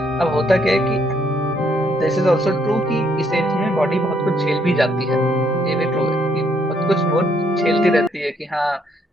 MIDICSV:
0, 0, Header, 1, 2, 480
1, 0, Start_track
1, 0, Key_signature, -3, "minor"
1, 0, Tempo, 878477
1, 1798, Time_signature, 4, 2, 24, 8
1, 2771, Tempo, 846262
1, 4474, End_track
2, 0, Start_track
2, 0, Title_t, "Pipe organ"
2, 0, Program_c, 0, 19
2, 0, Note_on_c, 0, 48, 59
2, 0, Note_on_c, 0, 67, 36
2, 0, Note_on_c, 0, 75, 78
2, 98, Note_off_c, 0, 48, 0
2, 132, Note_on_c, 0, 46, 64
2, 335, Note_off_c, 0, 46, 0
2, 358, Note_off_c, 0, 75, 0
2, 369, Note_on_c, 0, 48, 66
2, 370, Note_on_c, 0, 74, 101
2, 573, Note_off_c, 0, 48, 0
2, 612, Note_on_c, 0, 50, 50
2, 815, Note_off_c, 0, 50, 0
2, 830, Note_off_c, 0, 67, 0
2, 835, Note_off_c, 0, 74, 0
2, 852, Note_on_c, 0, 51, 68
2, 852, Note_on_c, 0, 72, 88
2, 853, Note_on_c, 0, 67, 41
2, 1054, Note_off_c, 0, 51, 0
2, 1090, Note_on_c, 0, 50, 65
2, 1290, Note_off_c, 0, 50, 0
2, 1323, Note_on_c, 0, 48, 58
2, 1524, Note_off_c, 0, 48, 0
2, 1540, Note_off_c, 0, 72, 0
2, 1560, Note_on_c, 0, 51, 61
2, 1560, Note_on_c, 0, 70, 94
2, 1762, Note_off_c, 0, 51, 0
2, 1762, Note_off_c, 0, 70, 0
2, 1777, Note_off_c, 0, 67, 0
2, 1798, Note_on_c, 0, 55, 62
2, 1798, Note_on_c, 0, 67, 33
2, 1798, Note_on_c, 0, 71, 91
2, 2002, Note_off_c, 0, 55, 0
2, 2038, Note_on_c, 0, 53, 60
2, 2242, Note_off_c, 0, 53, 0
2, 2277, Note_on_c, 0, 50, 72
2, 2487, Note_off_c, 0, 50, 0
2, 2502, Note_off_c, 0, 71, 0
2, 2512, Note_off_c, 0, 67, 0
2, 2523, Note_on_c, 0, 47, 62
2, 2523, Note_on_c, 0, 67, 75
2, 2732, Note_off_c, 0, 67, 0
2, 2733, Note_off_c, 0, 47, 0
2, 2770, Note_on_c, 0, 67, 43
2, 2770, Note_on_c, 0, 72, 112
2, 2771, Note_on_c, 0, 48, 73
2, 2976, Note_off_c, 0, 48, 0
2, 3013, Note_on_c, 0, 53, 71
2, 3212, Note_off_c, 0, 53, 0
2, 3232, Note_off_c, 0, 72, 0
2, 3247, Note_on_c, 0, 72, 93
2, 3249, Note_on_c, 0, 51, 66
2, 3448, Note_off_c, 0, 72, 0
2, 3698, Note_off_c, 0, 67, 0
2, 3708, Note_off_c, 0, 51, 0
2, 3722, Note_on_c, 0, 74, 107
2, 3723, Note_on_c, 0, 53, 69
2, 3723, Note_on_c, 0, 65, 47
2, 3926, Note_off_c, 0, 53, 0
2, 3965, Note_on_c, 0, 55, 73
2, 4170, Note_off_c, 0, 55, 0
2, 4191, Note_off_c, 0, 74, 0
2, 4208, Note_on_c, 0, 56, 85
2, 4209, Note_on_c, 0, 77, 124
2, 4415, Note_off_c, 0, 56, 0
2, 4454, Note_on_c, 0, 53, 74
2, 4474, Note_off_c, 0, 53, 0
2, 4474, Note_off_c, 0, 65, 0
2, 4474, Note_off_c, 0, 77, 0
2, 4474, End_track
0, 0, End_of_file